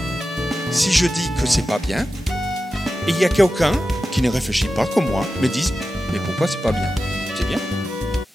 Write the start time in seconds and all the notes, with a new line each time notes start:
Already playing: B1 E3 C#4 D4 A4 E5
0.08 closed hi-hat
0.20 D5, closed hi-hat
0.37 B1 E3 C#4 D4 A4, closed hi-hat
0.51 snare
0.66 B2 E3 C#4 D4 A4, closed hi-hat
0.79 B4, closed hi-hat
0.95 B1 A4, kick, closed hi-hat
1.09 closed hi-hat
1.25 B1
1.38 B2, kick, closed hi-hat
1.54 kick, snare, closed hi-hat
1.69 snare
1.84 kick, closed hi-hat
1.97 F#1, snare, closed hi-hat
2.13 snare, closed hi-hat
2.26 G1 G3 B3 F#4 G4 F#5, kick, closed hi-hat
2.35 A4
2.43 closed hi-hat
2.56 closed hi-hat
2.71 G1 E5, closed hi-hat
2.85 G3 B3 F#4 A4 D5, snare
3.02 G2
3.14 G3 B3 F#4 A4, closed hi-hat
3.31 A1, kick, closed hi-hat
3.44 B4, closed hi-hat
3.60 G1, snare, closed hi-hat
3.74 G2, kick, closed hi-hat
3.90 kick, snare, closed hi-hat
4.04 snare
4.19 kick
4.33 F1, closed hi-hat
4.48 closed hi-hat
4.61 F#1 G3 D4 E4 A#4 C#5, kick, closed hi-hat
4.78 closed hi-hat
4.91 closed hi-hat
5.07 F#1 G3 D4 E4 A#4, closed hi-hat
5.20 E5, muted fretless electric bass stroke, snare
5.35 F#2 G3 D4 E4 A#4, closed hi-hat
5.50 closed hi-hat
5.66 F#1, kick, closed hi-hat
5.75 E5
5.80 D5, snare
5.95 F#1
6.08 F#2, high tom
6.25 high tom
6.38 mid tom
6.67 F#1 F#5, floor tom
6.83 floor tom
6.96 G1 G3 D4 F#4 B4 E5, kick, crash, muted conga
7.12 closed hi-hat, muted conga, high conga
7.24 E5, closed hi-hat
7.29 D5
7.41 G1 G3 D4 F#4 B4, kick, closed hi-hat
7.55 snare, muted conga
7.71 G2 G3 D4 F#4 B4, closed hi-hat, muted conga
7.84 B4, open hi-hat, low conga
8.01 A1, closed hi-hat
8.13 G3 D4 F#4 B4, kick, closed hi-hat, low conga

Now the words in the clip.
si je dis que c'est pas bien, et il y a quelqu'un qui ne réfléchit pas comme moi, me dit mais pourquoi c'est pas bien? C'est bien.